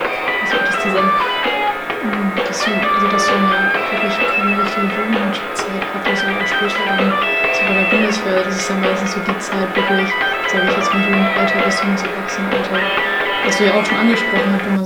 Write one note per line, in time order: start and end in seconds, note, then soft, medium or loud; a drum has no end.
0.04 0.26 E1 medium
0.04 kick loud
0.04 crash loud
0.28 0.50 E1 medium
0.28 0.50 B5 medium
0.28 kick medium
0.28 ride medium
0.50 0.72 B1 medium
0.50 0.73 G5 medium
0.50 snare loud
0.50 ride medium
0.74 0.96 E1 medium
0.74 0.96 E5 medium
0.74 ride medium
0.97 1.19 A1 medium
0.97 1.20 D5 medium
0.97 kick medium
0.97 ride medium
1.20 1.63 E1 medium
1.20 1.43 B4 medium
1.20 ride medium
1.44 1.66 G#4 medium
1.44 snare loud
1.44 ride medium
1.66 1.88 A1 medium
1.66 ride medium
1.90 2.11 E1 medium
1.90 kick loud
1.90 ride medium
2.13 2.34 E1 medium
2.13 kick medium
2.13 ride medium
2.35 2.57 A1 medium
2.35 snare loud
2.35 ride medium
2.58 2.80 B1 loud
2.58 2.83 E5 medium
2.58 ride medium
2.82 3.04 E1 medium
2.82 3.05 D5 medium
2.82 kick medium
2.82 ride loud
3.05 3.27 G1 medium
3.05 3.51 D5 medium
3.05 ride medium
3.28 3.71 E1 medium
3.28 snare loud
3.28 ride loud
3.51 3.74 G5 medium
3.51 ride medium
3.74 3.96 E1 medium
3.74 5.10 E5 loud
3.74 kick loud
3.74 crash medium
3.97 4.19 E1 medium
3.97 kick medium
3.97 ride medium
4.20 4.42 B1 loud
4.20 snare loud
4.20 ride medium
4.43 4.65 E1 loud
4.43 ride medium
4.66 4.88 A1 medium
4.66 kick medium
4.66 ride medium
4.90 5.33 E1 loud
4.90 ride medium
5.12 snare loud
5.12 ride medium
5.35 5.58 A1 medium
5.35 ride medium
5.59 5.81 E1 medium
5.59 kick loud
5.59 ride medium
5.82 6.04 E1 medium
5.82 kick medium
5.82 ride medium
6.05 6.27 A1 medium
6.05 6.17 B5 medium
6.05 snare loud
6.05 ride medium
6.18 6.29 G5 medium
6.28 6.50 B1 medium
6.28 6.40 D6 medium
6.28 ride medium
6.41 6.52 B5 medium
6.51 6.73 E1 medium
6.51 6.64 G5 medium
6.51 kick medium
6.51 ride medium
6.64 6.75 E5 medium
6.75 6.96 G1 medium
6.75 6.86 B5 medium
6.75 ride medium
6.87 6.98 G5 medium
6.98 7.41 E1 medium
6.98 7.11 E5 medium
6.98 snare loud
6.98 ride loud
7.11 7.22 D5 medium
7.21 8.11 E5 medium
7.21 ride medium
7.44 7.65 E1 medium
7.44 kick loud
7.44 crash medium
7.67 7.89 E1 medium
7.67 kick medium
7.67 ride medium
7.90 8.12 B1 loud
7.90 snare loud
7.90 ride loud
8.13 8.35 E1 loud
8.13 ride medium
8.36 8.58 A1 medium
8.36 kick medium
8.36 ride medium
8.59 9.02 E1 loud
8.59 ride medium
8.83 snare loud
8.83 ride medium
9.05 9.27 A1 medium
9.05 ride medium
9.29 9.50 E1 medium
9.29 kick loud
9.29 ride medium
9.52 9.73 E1 medium
9.52 kick medium
9.52 ride medium
9.75 9.96 A1 loud
9.75 9.87 B5 medium
9.75 snare loud
9.75 ride medium
9.87 9.98 G5 medium
9.97 10.19 B1 loud
9.97 10.10 D6 medium
9.97 ride medium
10.10 10.21 B5 medium
10.21 10.42 E1 medium
10.21 10.33 G5 medium
10.21 kick medium
10.21 ride medium
10.33 10.44 E5 medium
10.44 10.66 G1 medium
10.44 10.55 B5 medium
10.44 ride medium
10.57 10.69 G5 medium
10.67 11.10 E1 medium
10.67 10.81 E5 medium
10.67 snare loud
10.67 ride medium
10.81 10.92 D5 medium
10.90 11.80 E5 loud
10.90 ride medium
11.13 11.34 E1 medium
11.13 kick loud
11.13 crash loud
11.36 11.57 E1 medium
11.36 kick medium
11.36 ride medium
11.59 11.81 B1 medium
11.59 snare loud
11.59 ride loud
11.82 12.03 E1 loud
11.82 ride medium
12.05 12.27 A1 loud
12.05 kick medium
12.05 ride medium
12.28 12.71 E1 medium
12.28 ride medium
12.51 snare loud
12.51 ride medium
12.74 12.96 A1 medium
12.74 12.97 G5 medium
12.74 12.97 B5 medium
12.74 ride medium
12.97 13.19 E1 medium
12.97 13.19 G5 medium
12.97 13.20 B5 loud
12.97 kick loud
12.97 ride loud
13.20 13.42 E1 medium
13.20 13.42 G5 medium
13.20 13.42 B5 medium
13.20 kick medium
13.20 ride medium
13.43 13.65 A1 loud
13.43 13.65 B5 medium
13.43 13.65 D6 medium
13.43 snare loud
13.43 ride medium
13.66 14.09 D2 medium
13.66 13.88 B5 medium
13.66 13.89 D6 medium
13.66 ride medium
13.89 14.11 B5 medium
13.89 14.12 D6 medium
13.89 kick medium
13.89 ride medium
14.13 14.56 A1 medium
14.13 14.35 B5 loud
14.13 ride medium
14.35 snare loud
14.35 ride medium
14.59 14.77 E1 medium
14.59 ride medium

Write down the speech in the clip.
Was wolltest du sagen? Mhm. Dass du, also dass du dann ja wirklich keine richtige Jugendzeit hattest oder auch später dann so bei der Bundeswehr, das ist ja meistens so die Zeit wirklich, sage ich jetzt mal Jugendalter bis junges Erwachsenenalter, was du ja auch schon angesprochen hast, wo man